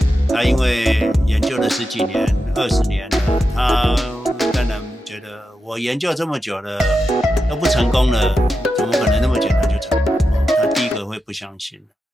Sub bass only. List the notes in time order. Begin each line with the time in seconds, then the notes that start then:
0.01 C#2
0.45 B1
0.86 C#2
1.14 C#2
2.28 F#1
2.71 G#1
3.12 A#1
3.41 F#1
3.84 A#1
6.80 G#1
7.24 A#1
7.65 B1
7.94 G#1
8.37 B1
9.07 C#2
9.50 B1
9.92 C#2
10.20 C#2